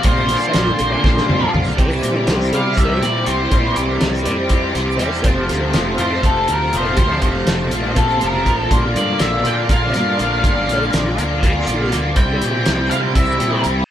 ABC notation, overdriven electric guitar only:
X:1
M:7/8
L:1/8
Q:1/4=121
K:Cmix
V:1 name="Overdriven electric guitar"
[B,,D,B,DF]4- [B,,D,B,DF] [B,,D,B,DF] [B,,D,B,DF] | [C,E,G,CG]3 [G,CG] [C,E,G,CG] [G,CG] [E,G,CG] | [C,E,G,CG]3 [G,CG] [C,E,G,CG] [G,CG] [E,G,CG] | [F,,C,F,A,CF]3 [F,A,CF] [F,,C,F,A,CF] [F,A,CF] [F,A,CF] |
[F,,C,F,A,CF]3 [F,A,CF] [F,,C,F,A,CF] [F,A,CF] [F,A,CF] | [B,,D,B,DF]3 [B,DF] [B,,D,B,DF] [B,DF] [D,B,DF] | [B,,D,B,DF]3 [B,DF] [B,,D,B,DF] [B,DF] [D,B,DF] | [C,E,G,CE]3 [G,CE] [C,E,G,CE] [G,CE] [E,G,CE] |]